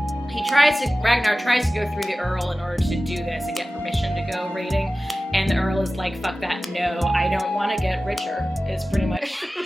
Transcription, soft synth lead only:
0, 0, Header, 1, 2, 480
1, 0, Start_track
1, 0, Tempo, 769231
1, 1737, Time_signature, 4, 2, 24, 8
1, 5722, End_track
2, 0, Start_track
2, 0, Title_t, "Soft synth lead"
2, 0, Program_c, 0, 80
2, 0, Note_on_c, 0, 80, 114
2, 201, Note_off_c, 0, 80, 0
2, 208, Note_on_c, 0, 80, 105
2, 548, Note_on_c, 0, 78, 98
2, 557, Note_off_c, 0, 80, 0
2, 1026, Note_on_c, 0, 80, 92
2, 1035, Note_off_c, 0, 78, 0
2, 1501, Note_off_c, 0, 80, 0
2, 1749, Note_on_c, 0, 77, 95
2, 2706, Note_on_c, 0, 81, 113
2, 2716, Note_off_c, 0, 77, 0
2, 3030, Note_off_c, 0, 81, 0
2, 3036, Note_on_c, 0, 78, 64
2, 3086, Note_on_c, 0, 79, 94
2, 3096, Note_off_c, 0, 78, 0
2, 3422, Note_off_c, 0, 79, 0
2, 4383, Note_on_c, 0, 80, 112
2, 4863, Note_on_c, 0, 78, 102
2, 4872, Note_off_c, 0, 80, 0
2, 5340, Note_off_c, 0, 78, 0
2, 5345, Note_on_c, 0, 76, 91
2, 5584, Note_on_c, 0, 75, 99
2, 5594, Note_off_c, 0, 76, 0
2, 5722, Note_off_c, 0, 75, 0
2, 5722, End_track
0, 0, End_of_file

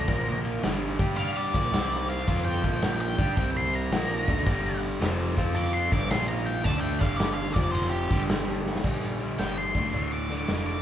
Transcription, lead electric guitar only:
0, 0, Header, 1, 2, 480
1, 0, Start_track
1, 0, Tempo, 547445
1, 73, Time_signature, 4, 2, 24, 8
1, 9481, End_track
2, 0, Start_track
2, 0, Title_t, "Lead electric guitar"
2, 0, Program_c, 0, 29
2, 0, Note_on_c, 0, 82, 100
2, 357, Note_off_c, 0, 82, 0
2, 1029, Note_on_c, 0, 77, 116
2, 1198, Note_off_c, 0, 77, 0
2, 1198, Note_on_c, 0, 74, 86
2, 1817, Note_off_c, 0, 74, 0
2, 1830, Note_on_c, 0, 77, 87
2, 2143, Note_off_c, 0, 77, 0
2, 2146, Note_on_c, 0, 79, 85
2, 2616, Note_off_c, 0, 79, 0
2, 2638, Note_on_c, 0, 79, 82
2, 3102, Note_off_c, 0, 79, 0
2, 3130, Note_on_c, 0, 84, 92
2, 3291, Note_off_c, 0, 84, 0
2, 3291, Note_on_c, 0, 82, 93
2, 4214, Note_off_c, 0, 82, 0
2, 4875, Note_on_c, 0, 86, 118
2, 5028, Note_off_c, 0, 86, 0
2, 5032, Note_on_c, 0, 84, 103
2, 5187, Note_off_c, 0, 84, 0
2, 5202, Note_on_c, 0, 86, 83
2, 5353, Note_off_c, 0, 86, 0
2, 5358, Note_on_c, 0, 84, 90
2, 5502, Note_off_c, 0, 84, 0
2, 5506, Note_on_c, 0, 82, 97
2, 5661, Note_off_c, 0, 82, 0
2, 5661, Note_on_c, 0, 79, 93
2, 5824, Note_off_c, 0, 79, 0
2, 5824, Note_on_c, 0, 81, 97
2, 5964, Note_off_c, 0, 81, 0
2, 5967, Note_on_c, 0, 79, 95
2, 6128, Note_on_c, 0, 77, 87
2, 6134, Note_off_c, 0, 79, 0
2, 6281, Note_off_c, 0, 77, 0
2, 6281, Note_on_c, 0, 74, 97
2, 6435, Note_off_c, 0, 74, 0
2, 6438, Note_on_c, 0, 77, 88
2, 6605, Note_on_c, 0, 74, 83
2, 6609, Note_off_c, 0, 77, 0
2, 6762, Note_off_c, 0, 74, 0
2, 6762, Note_on_c, 0, 72, 97
2, 6921, Note_on_c, 0, 67, 107
2, 6931, Note_off_c, 0, 72, 0
2, 7193, Note_off_c, 0, 67, 0
2, 8232, Note_on_c, 0, 79, 77
2, 8386, Note_off_c, 0, 79, 0
2, 8397, Note_on_c, 0, 84, 82
2, 8860, Note_off_c, 0, 84, 0
2, 8875, Note_on_c, 0, 86, 83
2, 9339, Note_off_c, 0, 86, 0
2, 9350, Note_on_c, 0, 86, 71
2, 9481, Note_off_c, 0, 86, 0
2, 9481, End_track
0, 0, End_of_file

